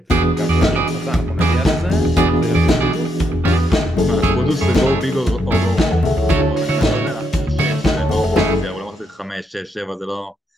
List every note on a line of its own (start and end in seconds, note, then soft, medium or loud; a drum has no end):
0.10 0.30 E1 medium
0.10 0.87 E3 medium
0.10 0.87 B3 medium
0.10 0.31 B3 medium
0.10 0.87 D4 medium
0.10 0.23 F#4 medium
0.10 0.88 F#4 medium
0.10 0.23 G#4 loud
0.10 0.88 G#4 medium
0.10 0.22 D5 medium
0.10 kick loud
0.10 closed hi-hat medium
0.10 muted conga soft
0.23 muted clean electric guitar stroke soft
0.37 muted clean electric guitar stroke soft
0.37 open hi-hat medium
0.49 0.58 E2 medium
0.49 0.62 B3 soft
0.49 0.62 F#4 soft
0.49 0.62 G#4 medium
0.49 0.63 D5 medium
0.61 0.81 F#1 medium
0.61 muted clean electric guitar stroke soft
0.61 kick medium
0.61 snare loud
0.61 closed hi-hat medium
0.61 high conga medium
0.75 0.87 B3 medium
0.75 0.87 F#4 medium
0.75 0.88 G#4 medium
0.75 0.88 D5 medium
0.87 muted clean electric guitar stroke soft
0.87 open hi-hat medium
1.01 muted clean electric guitar stroke soft
1.14 kick loud
1.14 closed hi-hat medium
1.14 muted conga soft
1.26 1.36 E1 medium
1.26 muted clean electric guitar stroke soft
1.39 1.58 E2 medium
1.39 1.60 B3 medium
1.39 1.54 F#4 medium
1.39 1.53 G#4 medium
1.39 1.53 D5 loud
1.39 open hi-hat medium
1.39 muted conga medium
1.39 low conga medium
1.54 muted clean electric guitar stroke soft
1.65 muted clean electric guitar stroke soft
1.65 kick loud
1.65 snare loud
1.65 closed hi-hat medium
1.65 high conga medium
1.78 1.87 E1 medium
1.78 muted clean electric guitar stroke soft
1.90 2.00 E1 medium
1.90 2.10 E3 medium
1.90 2.10 B3 medium
1.90 2.11 D4 medium
1.90 2.11 F#4 medium
1.90 2.11 G#4 medium
1.90 open hi-hat medium
1.90 high conga medium
2.05 2.14 D#1 medium
2.05 muted clean electric guitar stroke soft
2.16 2.36 E1 medium
2.16 2.93 E3 medium
2.16 2.94 B3 medium
2.16 2.37 B3 medium
2.16 2.94 D4 medium
2.16 2.29 F#4 medium
2.16 2.94 F#4 medium
2.16 2.29 G#4 medium
2.16 2.94 G#4 medium
2.16 2.28 D5 medium
2.16 kick loud
2.16 closed hi-hat medium
2.16 muted conga soft
2.29 muted clean electric guitar stroke soft
2.42 muted clean electric guitar stroke soft
2.42 open hi-hat medium
2.55 2.65 E2 loud
2.55 2.67 B3 soft
2.55 2.67 F#4 medium
2.55 2.67 G#4 medium
2.55 2.68 D5 medium
2.69 2.87 B1 medium
2.69 kick medium
2.69 snare loud
2.69 closed hi-hat medium
2.69 high conga medium
2.81 2.92 B3 medium
2.81 2.92 F#4 medium
2.81 2.92 G#4 medium
2.81 2.93 D5 medium
2.93 muted clean electric guitar stroke medium
2.93 open hi-hat medium
3.05 muted clean electric guitar stroke soft
3.20 kick loud
3.20 closed hi-hat medium
3.20 muted conga soft
3.32 3.42 E1 medium
3.32 muted clean electric guitar stroke soft
3.44 3.64 E2 medium
3.44 3.65 B3 medium
3.44 3.58 F#4 medium
3.44 3.57 G#4 medium
3.44 3.57 D5 medium
3.44 open hi-hat medium
3.44 muted conga medium
3.44 low conga medium
3.58 muted clean electric guitar stroke medium
3.70 muted clean electric guitar stroke soft
3.70 kick loud
3.70 snare loud
3.70 closed hi-hat soft
3.70 high conga medium
3.83 3.94 E1 medium
3.83 muted clean electric guitar stroke soft
3.96 4.10 F#1 loud
3.96 4.79 F#3 medium
3.96 4.80 C#4 medium
3.96 4.80 E4 medium
3.96 4.80 G#4 medium
3.96 4.81 A4 medium
3.96 open hi-hat medium
3.96 high conga medium
4.09 4.20 F1 medium
4.09 muted clean electric guitar stroke soft
4.22 4.42 F#1 medium
4.22 4.43 A3 medium
4.22 4.34 E4 medium
4.22 4.34 G#4 medium
4.22 4.33 C#5 medium
4.22 kick loud
4.22 closed hi-hat medium
4.22 muted conga medium
4.34 muted clean electric guitar stroke soft
4.48 muted clean electric guitar stroke soft
4.48 open hi-hat medium
4.61 4.72 F#2 loud
4.61 4.72 A3 soft
4.61 4.72 E4 medium
4.61 4.73 G#4 medium
4.61 4.73 C#5 medium
4.73 4.94 F#1 medium
4.73 muted clean electric guitar stroke soft
4.73 kick medium
4.73 snare loud
4.73 closed hi-hat medium
4.73 high conga medium
4.86 4.99 A3 medium
4.86 4.99 E4 medium
4.86 4.99 G#4 medium
4.86 5.00 C#5 medium
5.00 muted clean electric guitar stroke soft
5.00 open hi-hat medium
5.12 muted clean electric guitar stroke soft
5.26 kick loud
5.26 closed hi-hat medium
5.26 muted conga soft
5.38 5.49 F#1 medium
5.38 muted clean electric guitar stroke soft
5.51 5.72 F#2 loud
5.51 5.72 A3 medium
5.51 5.65 E4 medium
5.51 5.65 G#4 medium
5.51 5.64 C#5 medium
5.51 open hi-hat medium
5.51 muted conga medium
5.51 low conga medium
5.65 muted clean electric guitar stroke soft
5.77 muted clean electric guitar stroke soft
5.77 kick loud
5.77 snare loud
5.77 closed hi-hat soft
5.77 high conga medium
5.91 6.01 E2 medium
5.91 6.04 A4 medium
5.91 6.04 F#5 medium
5.91 muted clean electric guitar stroke medium
6.03 6.14 C2 medium
6.03 6.17 G#4 medium
6.03 6.16 E5 medium
6.03 open hi-hat medium
6.03 high conga medium
6.16 6.26 C#2 medium
6.16 6.29 E4 medium
6.16 6.29 C#5 medium
6.16 muted clean electric guitar stroke soft
6.29 6.49 D2 medium
6.29 7.06 D3 medium
6.29 6.50 A3 medium
6.29 7.07 D4 medium
6.29 6.42 E4 medium
6.29 7.07 E4 medium
6.29 6.41 F#4 medium
6.29 7.07 F#4 medium
6.29 6.41 C#5 medium
6.29 7.07 C#5 medium
6.29 kick loud
6.29 closed hi-hat medium
6.29 muted conga medium
6.42 muted clean electric guitar stroke soft
6.56 muted clean electric guitar stroke soft
6.56 open hi-hat medium
6.69 6.78 D3 medium
6.69 6.80 A3 soft
6.69 6.80 E4 soft
6.69 6.80 F#4 medium
6.69 6.81 C#5 medium
6.81 7.01 A2 medium
6.81 muted clean electric guitar stroke soft
6.81 kick medium
6.81 snare loud
6.81 closed hi-hat medium
6.81 high conga medium
6.94 7.06 A3 medium
6.94 7.06 E4 medium
6.94 7.07 F#4 medium
6.94 7.07 C#5 medium
7.07 muted clean electric guitar stroke soft
7.07 open hi-hat medium
7.21 muted clean electric guitar stroke soft
7.33 kick loud
7.33 closed hi-hat medium
7.33 muted conga soft
7.47 7.56 D2 medium
7.47 muted clean electric guitar stroke soft
7.59 7.78 D3 loud
7.59 7.79 A3 medium
7.59 7.73 E4 medium
7.59 7.72 F#4 medium
7.59 7.71 C#5 loud
7.59 open hi-hat medium
7.59 muted conga medium
7.59 low conga medium
7.73 muted clean electric guitar stroke soft
7.84 muted clean electric guitar stroke soft
7.84 kick loud
7.84 snare loud
7.84 closed hi-hat soft
7.84 high conga medium
7.97 8.08 D2 medium
7.97 8.10 C#5 medium
7.97 8.10 A5 medium
7.97 muted clean electric guitar stroke soft
8.09 8.21 E1 medium
8.09 8.23 A4 medium
8.09 8.22 F#5 medium
8.09 open hi-hat medium
8.09 high conga medium
8.23 8.33 F1 loud
8.23 8.35 G#4 medium
8.23 8.48 E5 medium
8.23 muted clean electric guitar stroke soft
8.36 8.60 F#1 medium
8.36 8.60 F#3 medium
8.36 8.52 A3 medium
8.36 8.60 C#4 medium
8.36 8.60 E4 medium
8.36 8.52 E4 medium
8.36 8.60 G#4 medium
8.36 8.52 G#4 medium
8.36 8.60 A4 medium
8.36 8.53 C#5 medium
8.36 snare medium
8.36 floor tom medium
8.36 muted conga medium